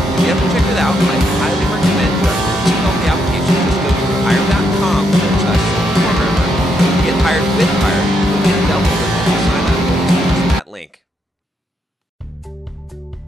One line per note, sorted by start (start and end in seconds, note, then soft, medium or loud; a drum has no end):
0.00 0.16 F1 loud
0.00 0.16 F2 loud
0.00 0.16 C3 medium
0.00 0.17 F3 loud
0.17 0.37 F2 medium
0.17 0.36 F2 medium
0.17 0.37 C3 medium
0.17 0.37 F3 medium
0.17 snare loud
0.17 open hi-hat loud
0.38 0.58 D2 medium
0.38 0.57 F2 medium
0.38 0.57 C3 medium
0.38 0.58 F3 loud
0.38 kick medium
0.38 open hi-hat medium
0.58 0.79 C2 loud
0.58 0.99 C3 medium
0.58 0.99 G3 loud
0.58 0.99 C4 loud
0.58 kick loud
0.58 open hi-hat loud
0.79 0.98 C2 loud
0.79 open hi-hat medium
0.91 snare soft
0.99 1.19 C2 medium
0.99 1.19 C3 medium
0.99 1.19 G3 medium
0.99 1.20 C4 medium
0.99 snare loud
0.99 open hi-hat loud
1.20 1.40 G1 loud
1.20 1.40 G2 loud
1.20 1.41 D3 loud
1.20 1.41 G3 loud
1.20 kick loud
1.20 crash loud
1.40 1.81 D2 loud
1.40 1.81 G2 loud
1.40 1.81 D3 loud
1.40 1.82 G3 loud
1.62 kick medium
1.62 open hi-hat medium
1.82 2.02 G1 loud
1.82 2.02 G2 medium
1.82 2.02 D3 medium
1.82 2.02 G3 medium
1.82 snare loud
1.82 open hi-hat medium
2.03 2.24 B1 medium
2.03 2.22 G2 medium
2.03 2.22 D3 medium
2.03 2.23 G3 loud
2.03 kick medium
2.03 open hi-hat medium
2.23 2.44 A1 loud
2.23 2.64 A2 medium
2.23 2.64 E3 loud
2.23 2.64 A3 loud
2.23 kick loud
2.23 crash loud
2.44 2.64 A1 loud
2.44 open hi-hat medium
2.55 snare soft
2.64 2.85 A1 medium
2.64 2.84 A2 medium
2.64 2.85 E3 medium
2.64 2.85 A3 medium
2.64 snare loud
2.64 open hi-hat medium
2.85 3.06 E1 loud
2.85 3.05 A2 medium
2.85 3.05 E3 medium
2.85 3.05 A3 medium
2.85 kick medium
2.85 open hi-hat medium
3.05 3.27 F1 loud
3.05 3.45 F2 loud
3.05 3.46 C3 loud
3.05 3.46 F3 loud
3.05 kick loud
3.05 open hi-hat medium
3.27 3.47 F1 loud
3.27 kick medium
3.27 open hi-hat medium
3.47 3.66 F2 medium
3.47 3.68 F2 medium
3.47 3.67 C3 medium
3.47 3.67 F3 medium
3.47 snare loud
3.47 open hi-hat medium
3.68 3.88 C2 loud
3.68 3.87 F2 medium
3.68 3.87 C3 loud
3.68 3.88 F3 loud
3.68 kick medium
3.68 open hi-hat medium
3.88 4.09 C2 loud
3.88 4.28 C3 medium
3.88 4.29 G3 loud
3.88 4.29 C4 loud
3.88 kick loud
3.88 open hi-hat loud
4.09 4.30 C2 loud
4.09 open hi-hat medium
4.21 snare soft
4.30 4.50 F1 loud
4.30 4.49 C3 medium
4.30 4.50 G3 medium
4.30 4.50 C4 medium
4.30 snare loud
4.30 open hi-hat loud
4.50 4.71 G1 loud
4.50 4.70 G2 medium
4.50 4.70 D3 loud
4.50 4.70 G3 loud
4.50 kick loud
4.50 open hi-hat medium
4.71 5.12 D2 loud
4.71 5.11 G2 loud
4.71 5.12 D3 medium
4.71 5.12 G3 loud
4.71 open hi-hat loud
4.93 kick medium
4.93 open hi-hat medium
5.12 5.33 G1 medium
5.12 5.31 G2 medium
5.12 5.32 D3 medium
5.12 5.32 G3 medium
5.12 snare loud
5.12 open hi-hat medium
5.33 5.54 G#1 medium
5.33 5.52 G2 medium
5.33 5.53 D3 medium
5.33 5.53 G3 loud
5.33 kick medium
5.33 open hi-hat medium
5.53 5.74 A1 loud
5.53 5.94 A2 medium
5.53 5.94 E3 loud
5.53 5.94 A3 loud
5.53 6.36 C4 loud
5.53 6.37 E4 loud
5.53 kick loud
5.53 crash loud
5.75 5.95 A1 loud
5.75 open hi-hat medium
5.86 snare soft
5.95 6.16 A1 medium
5.95 6.14 A2 medium
5.95 6.14 E3 loud
5.95 6.15 A3 medium
5.95 snare loud
5.95 open hi-hat medium
6.15 6.36 A1 medium
6.15 6.35 A2 medium
6.15 6.35 E3 loud
6.15 6.35 A3 medium
6.15 kick loud
6.15 open hi-hat medium
6.36 6.57 F1 loud
6.36 6.76 F2 loud
6.36 6.77 C3 loud
6.36 6.78 F3 loud
6.36 7.18 A3 medium
6.36 7.19 C4 medium
6.36 7.19 F4 loud
6.36 kick loud
6.36 open hi-hat medium
6.58 6.78 F1 loud
6.58 kick medium
6.58 open hi-hat medium
6.78 6.97 F2 medium
6.78 6.99 F2 loud
6.78 6.97 C3 medium
6.78 6.98 F3 medium
6.78 snare loud
6.78 open hi-hat loud
6.98 7.19 C2 loud
6.98 7.18 F2 medium
6.98 7.18 C3 loud
6.98 7.18 F3 loud
6.98 kick medium
6.98 open hi-hat medium
7.19 7.40 C2 loud
7.19 7.59 C3 medium
7.19 7.59 G3 medium
7.19 7.60 C4 loud
7.19 7.81 E4 loud
7.19 kick loud
7.19 open hi-hat medium
7.40 7.61 C2 loud
7.40 open hi-hat medium
7.51 snare soft
7.60 7.81 F#1 medium
7.60 7.80 C3 medium
7.60 7.80 G3 medium
7.60 7.80 C4 medium
7.60 snare loud
7.60 open hi-hat loud
7.80 8.02 G1 loud
7.80 8.00 G2 medium
7.80 8.01 D3 loud
7.80 8.01 G3 loud
7.80 8.63 B3 loud
7.80 8.62 D4 loud
7.80 kick loud
7.80 crash loud
8.01 8.42 D2 loud
8.01 8.42 G2 loud
8.01 8.42 D3 loud
8.01 8.43 G3 loud
8.23 kick medium
8.23 open hi-hat medium
8.43 8.64 G1 loud
8.43 8.62 G2 medium
8.43 8.63 D3 medium
8.43 8.63 G3 medium
8.43 snare loud
8.43 open hi-hat loud
8.63 8.84 G1 medium
8.63 8.83 G2 medium
8.63 8.83 D3 loud
8.63 8.84 G3 loud
8.63 8.84 B3 medium
8.63 8.83 D4 medium
8.63 kick medium
8.63 open hi-hat medium
8.84 9.04 A1 loud
8.84 9.25 A2 loud
8.84 9.25 E3 loud
8.84 9.26 A3 loud
8.84 9.67 C4 loud
8.84 9.68 E4 loud
8.84 kick loud
8.84 crash loud
9.05 9.25 A1 loud
9.05 open hi-hat medium
9.17 snare soft
9.26 9.46 A1 medium
9.26 9.45 A2 medium
9.26 9.45 E3 medium
9.26 9.46 A3 loud
9.26 snare loud
9.26 open hi-hat medium
9.46 9.67 E1 loud
9.46 9.66 A2 medium
9.46 9.66 E3 medium
9.46 9.66 A3 loud
9.46 kick medium
9.46 open hi-hat medium
9.67 9.87 F1 loud
9.67 10.08 F2 loud
9.67 10.08 C3 loud
9.67 10.09 F3 loud
9.67 10.49 A3 medium
9.67 10.50 C4 medium
9.67 10.50 F4 medium
9.67 kick loud
9.67 open hi-hat medium
9.88 10.08 F1 loud
9.88 kick medium
9.88 open hi-hat medium
10.08 10.28 F2 medium
10.08 10.29 F2 loud
10.08 10.29 C3 medium
10.08 10.29 F3 medium
10.08 snare loud
10.08 open hi-hat medium
10.28 10.49 B1 medium
10.28 10.49 F2 medium
10.28 10.49 C3 loud
10.28 10.49 F3 loud
10.28 kick medium
10.28 open hi-hat medium
10.49 10.59 C2 loud
10.49 10.59 C3 medium
10.49 10.59 G3 loud
10.49 10.59 C4 loud
10.49 10.59 E4 loud
10.49 kick loud
10.49 open hi-hat loud